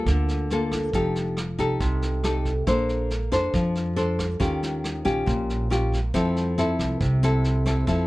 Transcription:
Already playing: A#3 F4 A4
0.06 D2 D3, kick, snare
0.28 snare
0.50 A#3 F4 A4, snare
0.71 kick, cross-stick, snare
0.93 F1 F3 D#4 G4 A4, kick, snare
1.15 snare
1.37 cross-stick, snare
1.59 C2 D#4 G4 A4, kick, snare
1.80 C2 C3, kick, snare
2.02 snare
2.24 D#4 G4 A4, cross-stick, snare
2.45 kick, snare
2.67 A#1 A#3 D4 A4 C5, kick, cross-stick, snare
2.89 snare
3.10 snare
3.32 F2 D4 A4 C5, kick, cross-stick, snare
3.54 F2 F3, kick, snare
3.75 snare
3.96 D4 A4 C5, snare
4.19 kick, cross-stick, snare
4.40 D#2 D#3 C#4 F4 G4, kick, snare
4.63 snare
4.84 cross-stick, snare
5.05 A#1 C#4 F4 G4, kick, snare
5.26 A#1 A#2, kick, snare
5.50 snare
5.70 C#4 F4 G4, cross-stick, snare
5.92 kick, snare
6.14 F2 F3 C4 E4 A4, kick, cross-stick, snare
6.36 snare
6.58 C4 E4 A4, snare
6.79 C2, kick, cross-stick, snare
7.00 C2 C3, kick, snare
7.23 C4 E4 A4, snare
7.44 snare
7.66 C4 E4 A4, kick, cross-stick, snare
7.87 F2 F3 C4 E4 A4, kick, snare

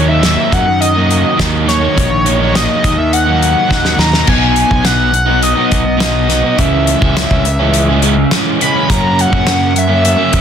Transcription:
Already playing: D#2 D#3 F#3
0.08 F#3 A#3 D#4 E5
0.23 D#3 F#3 A#3 D#4, snare, closed hi-hat
0.51 F#2 D#3 F#3 A#3 D#4 F#5, kick, closed hi-hat
0.67 F#5, muted overdriven electric guitar stroke
0.81 D#5, closed hi-hat
0.94 F#3 A#3 D#4
1.10 closed hi-hat
1.37 D#2 D#3 F#3 A#3 D#4, kick, snare, closed hi-hat
1.66 D#3 F#3 A#3 D#4 C#5, snare, closed hi-hat
1.80 F#3 A#3 D#4
1.96 A#1 D#3 F#3 A#3 D#4, kick, closed hi-hat
2.11 muted overdriven electric guitar stroke
2.25 D#3 F#3 A#3 D#4, closed hi-hat
2.39 F#3 A#3 D#4 C#5
2.53 D#3 F#3 A#3 D#4 D#5, snare, closed hi-hat
2.83 D#2 D#3 F#3 A#3 D#4, kick, closed hi-hat
2.97 E5, muted overdriven electric guitar stroke
3.13 F#5, closed hi-hat
3.26 F#3 A#3 D#4
3.42 closed hi-hat
3.68 D#2 D#3 F#3 A#3 D#4, kick, snare
3.85 snare
3.97 D#2 D#3 F#3 A#3 D#4 A#5, snare
4.12 F#3 A#3 D#4, snare
4.26 B1 B2 F#3 B3 D#4 G#5, kick, crash
4.56 closed hi-hat
4.68 B1 F#3 B3 D#4, kick
4.81 B2 F#3 B3 D#4 F#5, snare, closed hi-hat
5.12 muted overdriven electric guitar stroke, closed hi-hat
5.26 F#3 B3 D#4
5.43 D#5, closed hi-hat
5.55 F#3 B3 D#4
5.71 B1 B2 F#3 B3 D#4, kick, closed hi-hat
5.84 muted overdriven electric guitar stroke
5.98 B2 F#3 B3 D#4 D#5, snare, closed hi-hat
6.27 B2 F#3 B3 D#4, snare, closed hi-hat
6.42 F#3 B3 D#4
6.57 C#2 C#3 E3 G#3 C#4 E5, kick, closed hi-hat
6.87 closed hi-hat
7.01 C#2 E3 G#3 C#4, kick
7.15 C#3 E3 G#3 C#4, snare, closed hi-hat
7.31 C#2, kick
7.45 muted overdriven electric guitar stroke, closed hi-hat
7.59 E3 G#3 C#4
7.74 closed hi-hat
7.89 E3 G#3 C#4
8.02 C#3 E3 G#3 C#4, closed hi-hat
8.17 muted overdriven electric guitar stroke
8.31 C#3 E3 G#3 C#4, snare, closed hi-hat
8.59 C#3 E3 G#3 C#4 B5, closed hi-hat
8.75 E3 G#3 C#4
8.88 F#2 C#3 F#3 A#3 A#5, kick, closed hi-hat
8.92 C#4
9.19 F#5, closed hi-hat
9.32 F#2 F#3 A#3 C#4, kick
9.45 F#2 C#3 F#3 A#3 C#4, snare, closed hi-hat
9.74 muted overdriven electric guitar stroke, closed hi-hat
9.78 E5
9.88 F#3 A#3 C#4
10.05 closed hi-hat
10.17 F#3 A#3 C#4
10.32 F#2 C#3 F#3 A#3 C#4, kick, closed hi-hat

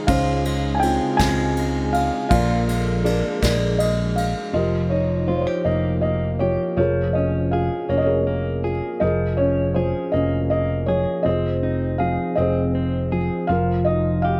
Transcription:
Already playing: C4 D#4 F4 G#4
0.07 C#2 C#3 G#3 F4 C5 F5, kick, ride
0.45 G#3, ride
0.75 G#5
0.80 C4 C#4 F4 G5, ride
1.17 C#2 G#3 C4 C#4 F4 G#5, kick, snare, ride
1.57 ride
1.93 F5, ride
2.29 A#1 D3 F3 A#3 F4 D5 F5, kick, ride
2.67 G#3, ride
3.04 D4 G#4 A#4 D5, ride
3.41 A#1 G#3 G#4 A#4 D5, kick, snare, ride
3.78 D#5, ride
4.16 F5, ride
4.53 F1 F3 G4 A#4 D#5
4.89 D#4 C#5
5.28 F3 F4 C5
5.35 C#5
5.42 C5
5.47 G4
5.64 F1 A#3 D#4 D#5
6.01 A#3 D#5
6.39 F3 G4 C#5
6.77 F1 F3 G#4 A#4 C#5
7.13 C#4 D#5
7.51 F4 G#4 F5
7.89 F1 A#3 C#4 C#5
7.98 D#5
8.02 C#5
8.06 G#4 A#4
8.27 A#3
8.63 F4 G#4
9.00 F1 F3 G#4 A#4 D#5
9.37 C#4 C#5
9.74 F3 G#4 C5
10.12 F1 A#3 C#4 D#5
10.50 A#3 D#5
10.86 F3 G#4 C#5
11.23 F1 F3 C4 D#5
11.28 G#4 C5
11.62 C4 D#4
11.98 F3 G#4 F5
12.35 F1 C4 D#5
12.40 G#4 C5
12.75 C4
13.12 F3 G#4
13.47 F1 F3 F5
13.52 A#4
13.85 D#4 D#5
14.22 G4 F5

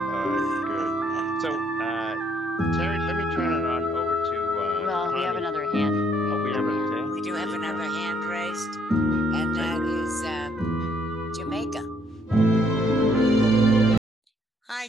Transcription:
Already playing: C2 E4 C5 D6
0.24 D4 E4 G4
0.63 E5
1.03 A5
2.21 G5
2.58 E2 G#4 G#5 E6
3.36 B3 E4 G#4 E5
5.73 G#2 D#5 D#6
6.12 D5
6.53 C4 D#4 G#4 C5
7.32 A#4
8.50 G#4
8.89 D#2 F4 A#4
9.71 D#4 F4 A#4 C5
10.58 E2 G#4 B4 D6
11.46 D4 E4 G#4
12.30 A1 A2 C3 A3 C4 E4 A4 C5
12.59 C4 E4 A4
12.71 D4
12.88 C4 E4 A4
13.12 C4 E4 F4 A4 B4 D5
13.41 C4 E4 A4
13.54 C4
13.68 C4 E4 A4
13.92 E2 D3 A4 C5 E5

